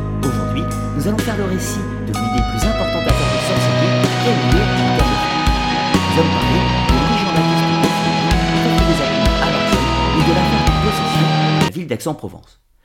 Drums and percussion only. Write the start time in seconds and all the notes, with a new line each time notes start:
0.23 closed hi-hat
0.71 closed hi-hat
1.19 snare, closed hi-hat
1.67 closed hi-hat
2.14 closed hi-hat
2.38 kick
2.62 kick, closed hi-hat
3.09 kick, crash
3.56 crash
4.04 snare, crash
4.52 kick, crash
4.76 snare
4.99 kick, crash
5.46 kick, crash
5.94 snare, crash
6.42 crash
6.89 kick, crash
7.36 crash
7.84 snare, crash
8.31 kick, crash
8.55 snare
8.78 kick, crash
9.26 kick, crash
9.73 snare, crash
10.20 crash
10.67 kick, crash
11.15 crash
11.61 snare, crash